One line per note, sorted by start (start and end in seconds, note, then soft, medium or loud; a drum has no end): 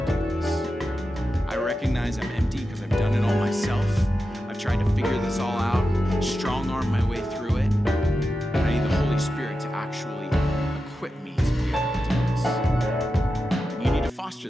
0.00 0.10 B4 medium
0.00 0.26 C#5 medium
0.00 0.10 E5 medium
0.07 0.53 E2 medium
0.07 0.35 E3 medium
0.07 0.35 D4 medium
0.07 0.35 F#4 medium
0.07 0.36 A4 medium
0.07 kick loud
0.07 closed hi-hat medium
0.07 muted conga soft
0.27 closed hi-hat soft
0.27 muted conga soft
0.42 1.49 E3 medium
0.42 1.50 D4 medium
0.42 1.50 F#4 medium
0.42 1.50 G#4 medium
0.47 closed hi-hat medium
0.63 cross-stick soft
0.63 closed hi-hat soft
0.63 high conga medium
0.80 1.15 C#2 medium
0.80 cross-stick medium
0.80 closed hi-hat medium
0.98 closed hi-hat soft
0.98 muted conga soft
0.98 low conga medium
1.14 1.30 B1 medium
1.14 cross-stick soft
1.14 closed hi-hat medium
1.14 low conga medium
1.34 kick medium
1.34 closed hi-hat soft
1.51 1.71 F#4 medium
1.51 1.72 A4 medium
1.51 1.72 D5 medium
1.51 closed hi-hat medium
1.70 closed hi-hat soft
1.70 muted conga soft
1.84 2.14 B1 medium
1.84 kick medium
1.84 closed hi-hat medium
2.04 closed hi-hat soft
2.04 high conga medium
2.21 cross-stick loud
2.21 closed hi-hat medium
2.21 muted conga soft
2.38 2.52 A1 medium
2.38 kick medium
2.38 closed hi-hat soft
2.38 low conga soft
2.54 2.93 A1 medium
2.54 closed hi-hat medium
2.54 high conga medium
2.76 closed hi-hat soft
2.91 3.36 G#1 medium
2.91 3.18 G#3 medium
2.91 3.19 D4 medium
2.91 3.19 F#4 medium
2.91 3.19 B4 medium
2.91 kick loud
2.91 closed hi-hat medium
3.09 closed hi-hat soft
3.09 muted conga soft
3.26 4.33 G#3 medium
3.26 4.33 D4 medium
3.26 4.33 F#4 medium
3.26 4.34 G#4 medium
3.26 closed hi-hat medium
3.46 cross-stick soft
3.46 closed hi-hat soft
3.46 high conga medium
3.62 3.91 G#1 medium
3.62 cross-stick medium
3.62 closed hi-hat medium
3.62 muted conga soft
3.82 closed hi-hat soft
3.82 muted conga soft
3.82 low conga medium
3.97 4.13 F#1 medium
3.97 kick medium
3.97 closed hi-hat medium
3.97 low conga medium
4.20 closed hi-hat soft
4.31 closed hi-hat medium
4.31 muted conga soft
4.55 closed hi-hat soft
4.68 4.97 G#1 medium
4.68 4.85 F#4 medium
4.68 4.85 B4 medium
4.68 4.85 D5 medium
4.68 kick medium
4.68 closed hi-hat medium
4.86 kick medium
4.86 closed hi-hat soft
4.86 high conga medium
5.01 5.59 G3 medium
5.01 5.24 A#3 medium
5.01 5.60 F4 medium
5.01 5.24 F4 medium
5.01 5.60 A4 medium
5.01 5.25 A4 medium
5.01 5.61 A#4 loud
5.01 cross-stick loud
5.01 muted conga soft
5.05 5.33 G1 medium
5.05 closed hi-hat medium
5.22 closed hi-hat soft
5.22 low conga soft
5.36 closed hi-hat medium
5.36 high conga medium
5.59 5.72 G1 medium
5.59 closed hi-hat soft
5.73 6.18 F#1 loud
5.73 6.00 F#3 medium
5.73 6.01 E4 medium
5.73 6.01 G#4 medium
5.73 6.02 A4 loud
5.73 kick loud
5.73 closed hi-hat medium
5.91 closed hi-hat soft
5.91 muted conga soft
6.09 7.15 F#3 medium
6.09 7.16 E4 medium
6.09 7.16 G#4 medium
6.09 7.17 A4 medium
6.09 closed hi-hat medium
6.27 cross-stick soft
6.27 closed hi-hat medium
6.27 high conga medium
6.45 6.74 A1 medium
6.45 cross-stick loud
6.45 closed hi-hat medium
6.63 closed hi-hat soft
6.63 muted conga soft
6.63 low conga medium
6.78 6.96 G#1 medium
6.78 cross-stick soft
6.78 closed hi-hat medium
6.78 low conga medium
6.99 kick medium
6.99 closed hi-hat soft
7.15 7.35 A3 medium
7.15 7.36 E4 medium
7.15 7.36 G#4 medium
7.15 closed hi-hat medium
7.34 closed hi-hat soft
7.34 muted conga soft
7.49 7.79 G#1 medium
7.49 kick loud
7.49 closed hi-hat medium
7.68 closed hi-hat soft
7.68 high conga medium
7.85 8.01 D#2 loud
7.85 8.43 D#3 medium
7.85 8.43 D4 medium
7.85 8.43 F4 medium
7.85 8.44 G4 loud
7.85 cross-stick loud
7.85 closed hi-hat medium
8.03 8.17 D2 loud
8.03 kick medium
8.03 closed hi-hat soft
8.03 muted conga soft
8.03 low conga medium
8.18 8.50 A1 medium
8.18 high conga medium
8.22 closed hi-hat medium
8.41 closed hi-hat soft
8.54 8.81 D2 loud
8.54 8.79 D3 loud
8.54 8.79 C#4 loud
8.54 8.80 E4 loud
8.54 8.81 E4 medium
8.54 8.80 F#4 loud
8.54 8.81 F#4 medium
8.54 kick loud
8.54 snare loud
8.54 crash medium
8.58 8.82 C#5 medium
8.89 9.16 D2 loud
8.89 9.15 D3 medium
8.89 9.15 C#4 medium
8.89 9.16 E4 medium
8.89 9.16 F#4 medium
8.89 9.16 A4 medium
8.89 kick loud
8.89 snare loud
8.94 9.17 C#5 medium
10.31 10.57 D2 loud
10.31 10.56 D3 medium
10.31 10.57 C#4 medium
10.31 10.57 E4 medium
10.31 10.58 E4 medium
10.31 10.58 F#4 loud
10.31 10.58 A4 medium
10.31 10.58 C#5 medium
10.31 kick loud
10.31 snare loud
10.31 crash medium
11.38 11.67 B1 loud
11.38 13.83 D3 medium
11.38 13.83 A3 medium
11.38 14.10 B3 medium
11.38 kick loud
11.38 closed hi-hat loud
11.38 crash loud
11.59 closed hi-hat soft
11.74 12.40 C#5 medium
11.74 12.46 A5 loud
11.74 closed hi-hat medium
11.94 12.11 A1 medium
11.94 snare soft
11.94 closed hi-hat medium
12.10 12.38 B1 loud
12.10 snare loud
12.10 closed hi-hat medium
12.28 closed hi-hat soft
12.44 13.46 A3 medium
12.44 13.46 C#4 soft
12.44 13.46 D4 medium
12.44 12.61 E4 medium
12.44 13.47 E4 medium
12.44 12.61 A4 medium
12.44 13.82 A4 medium
12.44 12.62 D5 medium
12.44 13.81 F#5 loud
12.44 snare soft
12.44 closed hi-hat medium
12.64 12.77 B1 loud
12.64 kick medium
12.64 closed hi-hat soft
12.81 13.01 E4 medium
12.81 13.02 A4 medium
12.81 13.02 D5 medium
12.81 closed hi-hat medium
13.01 muted upright bass stroke soft
13.01 closed hi-hat medium
13.14 13.44 A1 medium
13.14 kick loud
13.14 closed hi-hat medium
13.35 closed hi-hat soft
13.51 snare loud
13.51 closed hi-hat medium
13.70 closed hi-hat soft
13.84 14.10 C#2 medium
13.84 14.10 C#3 medium
13.84 14.10 A3 medium
13.84 14.02 B3 medium
13.84 14.10 B3 medium
13.84 14.10 D4 medium
13.84 14.10 D4 soft
13.84 14.10 F4 medium
13.84 14.03 F4 medium
13.84 14.10 F4 medium
13.84 14.10 G#4 medium
13.84 14.03 A4 medium
13.84 14.10 F5 medium
13.84 kick loud
13.84 closed hi-hat medium
14.05 closed hi-hat soft